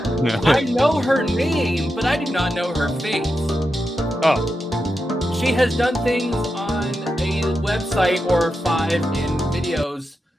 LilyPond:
<<
  \new Staff \with { instrumentName = "Analog polysynth" } { \time 4/4 \key bes \major \tempo 4 = 122 <bes c' d' f' a'>8 r16 <bes c' d' f' a'>16 r8 <bes c' d' f' a'>16 r8 <g c' ees' f' a'>8. <g c' ees' f' a'>16 r8. | <bes c' d' f' a'>8 r16 <bes c' d' f' a'>16 r8 <bes d' ees' f' g'>16 r8 <ees bes d' f' g'>8. <bes d' ees' f' g'>16 r8. | <bes c' d' f' a'>8 r16 <bes c' d' f' a'>16 r8 <bes c' d' f' a'>16 r8 <g c' ees' f' a'>8. <g c' ees' f' a'>16 r8. | <bes c' d' f' a'>8 r16 <bes c' d' f' a'>16 r8 <bes d' ees' f' g'>16 r8 <ees bes d' f' g'>8. <bes d' ees' f' g'>16 r8. |
<bes c' d' f' a'>8 r16 <bes c' d' f' a'>16 r8 <bes c' d' f' a'>16 r8 <g c' ees' f' a'>8. <g c' ees' f' a'>16 r8. | }
  \new Staff \with { instrumentName = "Clean electric guitar" } { \time 4/4 \key bes \major <f a d' f'>2 <ees a c' f'>4. <a c' f'>8 | <f a d' f'>4. <ees bes d' g'>2 <bes d' g'>8 | <f a d' f'>2 <ees a c' f'>4. <a c' f'>8 | <f a d' f'>4. <ees bes d' g'>2 <bes d' g'>8 |
<f a d' f'>2 <ees a c' f'>4. <a c' f'>8 | }
  \new Staff \with { instrumentName = "Fingered electric bass" } { \clef bass \time 4/4 \key bes \major bes,,16 r8 bes,,16 r8 bes,16 g,16 r8 f,4 ees,16 r16 | bes,,16 r8 bes,,16 r8 ees,16 c16 r8 ees,4 bes,,16 r16 | bes,,16 r8 bes,,16 r8 bes,16 g,16 r8 f,4 ees,16 r16 | bes,,16 r8 bes,,16 r8 ees,16 c16 r8 ees,4 bes,,16 r16 |
bes,,16 r8 bes,,16 r8 bes,16 g,8. f,,16 f,,8. r16 ees,16 | }
  \new DrumStaff \with { instrumentName = "Drums" } \drummode { \time 4/4 <hh tamb>16 hh16 <hh tamb>16 <hh tamb>16 <hh tamb>16 <hh tamb>16 <hh tamb>16 <hh tamb>16 <hh tamb>16 hh16 <hh tamb>16 <hh tamb>16 <hh tamb>16 hh16 <hh tamb>16 <hh tamb>16 | <hh tamb>16 hh16 <hh tamb>16 <hh tamb>16 <hh tamb>16 <hh tamb>16 <hh tamb>16 <hh tamb>16 <hh tamb>16 hh16 <hh tamb>16 <hh tamb>16 <hh tamb>16 hh16 <hh tamb>16 <hh tamb>16 | <hh tamb>16 hh16 <hh tamb>16 <hh tamb>16 <hh tamb>16 <hh tamb>16 <hh tamb>16 <hh tamb>16 <hh tamb>16 hh16 <hh tamb>16 <hh tamb>16 <hh tamb>16 hh16 <hh tamb>16 <hh tamb>16 | <hh tamb>16 hh16 <hh tamb>16 <hh tamb>16 <hh tamb>16 <hh tamb>16 <hh tamb>16 <hh tamb>16 <hh tamb>16 hh16 <hh tamb>16 <hh tamb>16 <hh tamb>16 hh16 <hh tamb>16 <hh tamb>16 |
<hh tamb>16 <hh tamb>16 <hh tamb>16 <hh tamb>16 <hh tamb>16 <hh tamb>16 <hh tamb>16 <hh tamb>16 <hh tamb>16 <hh tamb>16 <hh tamb>16 <hh tamb>16 <hh tamb>16 <hh tamb>16 <hh tamb>16 <hh tamb>16 | }
>>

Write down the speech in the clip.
No. I know her name, but I do not know her face. Oh, She has done things on a website or five in videos